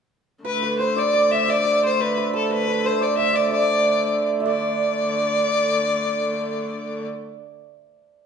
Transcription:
0.44 4.44 D3 medium
0.44 4.44 A3 medium
0.44 0.62 B4 medium
0.44 0.78 B4 medium
0.63 0.85 B4 medium
0.79 1.00 C5 medium
0.79 1.82 C5 medium
0.96 1.14 D5 medium
0.96 1.33 D5 medium
1.14 1.48 D5 medium
1.31 3.17 E5 medium
1.31 1.51 E5 medium
1.48 1.64 D5 medium
1.48 1.83 D5 medium
1.65 3.00 D5 medium
1.83 2.06 C5 medium
1.83 2.02 C5 medium
2.00 2.17 B4 medium
2.00 2.34 B4 medium
2.17 2.50 B4 medium
2.33 5.26 A4 medium
2.33 2.50 A4 medium
2.50 2.67 B4 medium
2.50 2.87 B4 medium
2.68 2.90 B4 medium
2.84 5.48 C5 medium
2.84 3.04 C5 medium
3.01 3.33 D5 medium
3.01 3.17 D5 medium
3.17 4.40 E5 medium
3.17 3.37 E5 medium
3.33 3.51 D5 medium
3.33 3.50 D5 medium
3.51 4.45 D5 medium
3.51 4.26 D5 medium
4.40 7.06 A3 medium
4.40 6.70 E5 medium
4.44 7.07 D3 medium
4.44 7.74 D5 medium
4.44 7.05 D5 medium

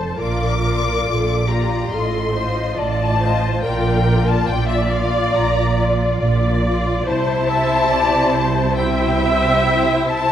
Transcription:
0.00 0.19 A4 medium
0.00 0.19 C5 medium
0.00 0.20 A5 medium
0.19 0.97 A#1 medium
0.19 0.97 A#2 medium
0.19 0.63 F4 medium
0.19 1.05 A#4 medium
0.19 0.63 D5 medium
0.19 1.47 D6 loud
0.64 1.47 F4 medium
0.64 1.48 D5 medium
1.06 1.82 A#1 medium
1.06 1.82 A#2 medium
1.06 1.49 A4 medium
1.49 1.91 F4 medium
1.49 1.92 G4 medium
1.49 1.91 D5 medium
1.49 1.92 A#5 medium
1.91 2.68 A1 medium
1.91 2.68 A2 medium
1.91 2.33 F4 medium
1.91 2.36 A4 medium
1.91 2.33 D#5 medium
1.91 2.79 C6 medium
2.34 3.19 F4 medium
2.34 2.78 C5 medium
2.34 3.20 D#5 medium
2.77 3.55 A1 medium
2.77 3.55 A2 medium
2.77 3.20 D5 medium
2.77 3.64 A5 loud
3.21 3.64 F4 medium
3.21 3.65 C5 medium
3.21 3.64 D#5 medium
3.63 4.40 A#1 loud
3.63 4.40 A#2 medium
3.63 4.06 F4 medium
3.63 4.50 A#4 medium
3.63 4.05 D5 medium
3.63 4.27 G5 loud
4.07 4.90 F4 medium
4.07 4.91 D5 medium
4.28 4.50 A5 loud
4.49 5.25 A#1 medium
4.49 5.26 A#2 medium
4.49 6.19 D5 loud
4.49 4.71 G5 loud
4.68 4.91 E5 loud
4.92 5.76 F4 medium
4.92 5.76 D5 medium
4.92 5.35 F5 loud
5.34 6.11 A#1 medium
5.34 6.11 A#2 medium
5.34 5.78 A#5 loud
5.78 6.63 F4 medium
5.78 6.63 D5 medium
6.20 6.98 A#1 medium
6.20 6.97 A#2 medium
6.20 7.06 D5 loud
6.65 7.07 F4 medium
6.65 7.07 D5 medium
7.06 10.31 C2 loud
7.06 10.31 C3 medium
7.06 8.73 E4 medium
7.06 7.50 C5 loud
7.06 8.74 C5 medium
7.06 8.74 A5 loud
7.49 7.92 E5 medium
7.91 8.34 D5 medium
8.34 8.78 C5 medium
8.77 10.31 E4 medium
8.77 10.31 C5 medium
8.77 10.31 E5 loud
8.77 10.08 G5 loud
10.07 10.31 A5 loud

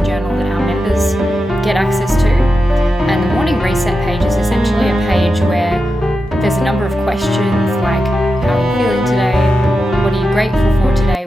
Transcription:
0.00 0.80 G1 medium
0.00 0.89 G2 medium
0.00 2.11 G3 medium
0.00 0.15 D4 medium
0.29 0.44 B3 medium
0.59 0.74 C4 medium
0.88 1.43 D2 medium
0.88 1.50 F2 medium
0.88 1.05 D4 medium
1.19 1.34 D4 medium
1.19 frame drum medium
1.48 2.03 G1 medium
1.48 1.79 B2 medium
1.48 1.65 F4 medium
1.80 2.11 B2 medium
1.80 1.95 G4 medium
2.09 2.90 F1 loud
2.09 2.70 A#2 medium
2.09 4.22 F3 medium
2.09 2.25 D#4 medium
2.09 frame drum medium
2.40 2.55 C4 medium
2.70 2.85 D4 medium
2.99 3.54 C2 medium
2.99 3.43 G#2 medium
2.99 3.15 D#4 medium
3.30 3.45 D#4 medium
3.30 frame drum medium
3.47 3.62 G2 medium
3.60 4.14 F1 medium
3.60 4.22 A#2 medium
3.60 3.75 F4 medium
3.90 4.06 G4 medium
4.20 5.01 A#1 medium
4.20 4.53 G#2 medium
4.20 6.01 G#3 medium
4.20 4.36 D4 medium
4.20 frame drum medium
4.51 4.83 G2 medium
4.51 4.66 A#3 medium
4.80 5.11 G#2 medium
4.80 4.96 C4 medium
5.10 5.65 F2 medium
5.10 5.53 G#2 medium
5.10 5.26 D4 medium
5.41 5.56 D4 medium
5.41 frame drum medium
5.57 5.72 G2 medium
5.71 6.25 A#1 medium
5.71 6.00 D3 medium
5.71 5.87 F4 medium
6.01 6.15 D3 medium
6.01 6.17 G4 medium
6.30 7.13 C2 medium
6.30 6.87 C3 medium
6.30 8.39 G3 medium
6.30 6.46 D#4 medium
6.30 frame drum medium
6.61 6.76 C4 medium
6.91 7.06 D4 medium
7.21 7.76 G2 medium
7.21 7.69 A#2 medium
7.21 7.37 D#4 medium
7.52 7.67 D#4 medium
7.52 frame drum medium
7.67 7.83 G#2 medium
7.82 8.37 C2 medium
7.82 8.45 C3 medium
7.82 7.98 F4 medium
8.12 8.28 G4 medium
8.42 9.23 G1 loud
8.42 8.74 B2 loud
8.42 9.30 B3 medium
8.42 8.58 D4 medium
8.42 frame drum medium
8.73 9.04 G#2 medium
8.73 8.88 B3 medium
9.03 9.32 B2 medium
9.03 9.18 B3 medium
9.33 9.87 D2 medium
9.33 9.79 B2 loud
9.33 10.50 G3 medium
9.33 9.48 D4 medium
9.63 9.78 D4 medium
9.63 frame drum medium
9.77 9.94 G#2 medium
9.92 10.47 G1 medium
9.92 10.53 B2 medium
9.92 10.08 F4 medium
10.23 10.38 G4 medium
10.53 11.15 F1 medium
10.53 11.15 A#2 medium
10.53 11.15 G3 medium
10.53 10.69 D#4 medium
10.53 frame drum soft
10.84 10.99 C4 medium

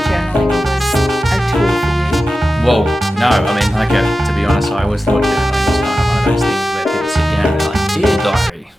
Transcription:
0.00 0.32 D#4 medium
0.05 0.53 G#1 loud
0.05 bombo low medium
0.05 bombo rim medium
0.05 long guiro medium
0.34 0.55 C4 medium
0.34 0.55 D#4 medium
0.34 0.56 G#4 medium
0.34 bombo rim medium
0.34 high conga medium
0.34 short guiro medium
0.49 0.64 G4 medium
0.49 bombo rim medium
0.49 short guiro medium
0.64 0.88 C2 medium
0.64 0.79 G4 medium
0.64 bombo rim medium
0.64 long guiro medium
0.80 0.93 G#4 medium
0.93 1.06 C2 medium
0.93 1.14 C4 medium
0.93 1.14 D#4 medium
0.93 1.08 G4 medium
0.93 1.14 G#4 medium
0.93 bombo low medium
0.93 bombo rim medium
0.93 high conga medium
0.93 short guiro medium
1.09 1.23 G4 medium
1.09 bombo rim medium
1.09 short guiro medium
1.23 1.71 A#1 loud
1.23 1.40 A#4 loud
1.23 bombo low medium
1.23 bombo rim medium
1.23 long guiro medium
1.39 1.53 G4 medium
1.52 1.74 D4 medium
1.52 1.74 F4 medium
1.52 2.09 F4 medium
1.52 1.74 A#4 medium
1.52 bombo rim medium
1.52 high conga medium
1.52 short guiro medium
1.68 bombo rim medium
1.68 short guiro medium
1.82 2.06 D2 medium
1.82 bombo rim medium
1.82 long guiro medium
2.11 2.24 A#1 medium
2.11 2.32 D4 medium
2.11 2.32 F4 medium
2.11 2.19 F4 medium
2.11 2.33 A#4 medium
2.11 bombo low medium
2.11 bombo rim medium
2.11 high conga medium
2.11 short guiro medium
2.27 2.69 D#4 medium
2.27 bombo rim medium
2.27 short guiro medium
2.42 2.89 D#2 loud
2.42 bombo low medium
2.42 bombo rim medium
2.42 long guiro medium
2.56 high conga medium
2.70 2.92 D#4 medium
2.70 2.92 G4 medium
2.70 2.92 A#4 medium
2.70 bombo rim medium
2.70 high conga medium
2.70 short guiro medium
2.86 3.00 G4 medium
2.86 bombo rim medium
2.86 short guiro medium
3.01 3.25 G2 medium
3.01 3.08 G4 medium
3.01 bombo rim medium
3.01 long guiro medium
3.16 3.30 G#4 medium
3.29 3.42 G2 medium
3.29 3.51 D#4 medium
3.29 3.51 G4 medium
3.29 3.37 G4 medium
3.29 3.51 A#4 medium
3.29 bombo low medium
3.29 bombo rim medium
3.29 high conga medium
3.29 short guiro medium
3.45 3.60 G4 medium
3.45 bombo rim medium
3.45 short guiro medium
3.60 4.08 A#1 loud
3.60 3.67 A#4 medium
3.60 bombo low medium
3.60 bombo rim medium
3.60 long guiro medium
3.75 3.89 G4 medium
3.89 4.10 D4 medium
3.89 4.45 F4 medium
3.89 4.10 F4 medium
3.89 4.11 A#4 medium
3.89 bombo rim medium
3.89 high conga medium
3.89 short guiro medium
4.04 bombo rim medium
4.04 short guiro medium
4.19 4.43 D2 medium
4.19 bombo rim medium
4.19 long guiro medium
4.48 4.61 D2 medium
4.48 4.69 D4 medium
4.48 4.69 F4 medium
4.48 4.55 F4 medium
4.48 4.70 A#4 medium
4.48 bombo low medium
4.48 bombo rim medium
4.48 high conga medium
4.48 short guiro medium
4.63 bombo rim medium
4.63 short guiro medium
4.78 5.26 G#1 loud
4.78 bombo low medium
4.78 bombo rim medium
4.78 long guiro medium
5.07 5.28 C4 medium
5.07 5.28 D#4 medium
5.07 5.29 G#4 medium
5.07 bombo rim medium
5.07 high conga medium
5.07 short guiro medium
5.22 5.50 G4 medium
5.22 bombo rim medium
5.22 short guiro medium
5.37 5.61 C2 medium
5.37 bombo rim medium
5.37 long guiro medium
5.53 5.84 G4 medium
5.66 5.79 C2 medium
5.66 5.88 C4 medium
5.66 5.88 D#4 medium
5.66 5.88 G#4 medium
5.66 bombo low medium
5.66 bombo rim medium
5.66 high conga medium
5.66 short guiro medium
5.82 6.27 G#4 loud
5.82 bombo rim medium
5.82 short guiro medium
5.97 6.44 A#1 medium
5.97 bombo low medium
5.97 bombo rim medium
5.97 long guiro medium
6.12 high conga medium
6.25 6.47 D4 medium
6.25 6.47 F4 medium
6.25 6.47 A#4 medium
6.25 bombo rim medium
6.25 high conga medium
6.25 short guiro medium
6.41 6.83 G4 medium
6.41 bombo rim medium
6.41 short guiro medium
6.85 7.06 D#4 medium
6.85 7.03 F4 medium
6.85 7.06 G4 medium
6.85 7.06 A#4 medium
7.02 7.45 D#4 medium
7.15 7.62 D#2 loud
7.15 bombo low medium
7.15 bombo rim medium
7.15 high timbale medium
7.15 long guiro medium
7.30 high conga medium
7.44 7.65 D#4 medium
7.44 7.65 G4 medium
7.44 7.65 A#4 medium
7.44 bombo rim medium
7.44 high conga medium
7.44 high timbale medium
7.44 short guiro medium
7.59 7.66 G4 medium
7.59 bombo rim medium
7.59 high timbale medium
7.59 short guiro medium
7.73 7.98 G2 medium
7.73 7.88 G4 medium
7.73 bombo rim medium
7.73 low conga medium
7.73 high timbale medium
7.73 long guiro medium
7.89 7.95 G#4 medium
8.03 8.15 G2 medium
8.03 8.24 D#4 medium
8.03 8.24 G4 medium
8.03 8.18 G4 loud
8.03 8.24 C5 medium
8.03 bombo low medium
8.03 bombo rim medium
8.03 high conga medium
8.03 high timbale medium
8.03 short guiro medium
8.18 8.35 G4 medium
8.18 bombo rim medium
8.18 high timbale medium
8.18 short guiro medium
8.33 8.50 A#1 loud
8.33 8.49 A#4 loud
8.33 bombo low medium
8.33 bombo rim medium
8.33 high timbale medium
8.33 long guiro medium

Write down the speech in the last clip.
journaling was a tool for you? Well, no. I mean, like, uh, to be honest, I always thought journaling was kind of one of those things where people sit down and they're like, Dear diary,